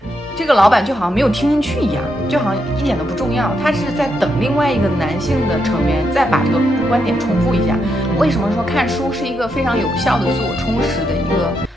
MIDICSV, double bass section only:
0, 0, Header, 1, 2, 480
1, 0, Start_track
1, 0, Key_signature, -2, "major"
1, 0, Tempo, 539084
1, 25, Time_signature, 2, 2, 24, 8
1, 1464, Tempo, 515464
1, 4831, Key_signature, -1, "major"
1, 7224, Tempo, 545455
1, 8664, Tempo, 521286
1, 10679, End_track
2, 0, Start_track
2, 0, Title_t, "Double bass section"
2, 0, Program_c, 0, 48
2, 22, Note_on_c, 0, 34, 36
2, 411, Note_off_c, 0, 34, 0
2, 1000, Note_on_c, 0, 34, 45
2, 1369, Note_off_c, 0, 34, 0
2, 1471, Note_on_c, 0, 39, 47
2, 1850, Note_off_c, 0, 39, 0
2, 1952, Note_on_c, 0, 41, 47
2, 2329, Note_off_c, 0, 41, 0
2, 2429, Note_on_c, 0, 36, 42
2, 2811, Note_off_c, 0, 36, 0
2, 2907, Note_on_c, 0, 34, 47
2, 3292, Note_off_c, 0, 34, 0
2, 3389, Note_on_c, 0, 33, 48
2, 3773, Note_off_c, 0, 33, 0
2, 3874, Note_on_c, 0, 34, 51
2, 4256, Note_off_c, 0, 34, 0
2, 4352, Note_on_c, 0, 29, 55
2, 4729, Note_off_c, 0, 29, 0
2, 4830, Note_on_c, 0, 29, 58
2, 5207, Note_off_c, 0, 29, 0
2, 5313, Note_on_c, 0, 36, 54
2, 5691, Note_off_c, 0, 36, 0
2, 5784, Note_on_c, 0, 31, 59
2, 6161, Note_off_c, 0, 31, 0
2, 6268, Note_on_c, 0, 31, 63
2, 6640, Note_off_c, 0, 31, 0
2, 6737, Note_on_c, 0, 33, 50
2, 7190, Note_off_c, 0, 33, 0
2, 7221, Note_on_c, 0, 36, 47
2, 7689, Note_off_c, 0, 36, 0
2, 7700, Note_on_c, 0, 41, 41
2, 8481, Note_off_c, 0, 41, 0
2, 8665, Note_on_c, 0, 29, 48
2, 9069, Note_off_c, 0, 29, 0
2, 9152, Note_on_c, 0, 36, 48
2, 9551, Note_off_c, 0, 36, 0
2, 9633, Note_on_c, 0, 29, 48
2, 10028, Note_off_c, 0, 29, 0
2, 10113, Note_on_c, 0, 29, 50
2, 10508, Note_off_c, 0, 29, 0
2, 10590, Note_on_c, 0, 28, 54
2, 10679, Note_off_c, 0, 28, 0
2, 10679, End_track
0, 0, End_of_file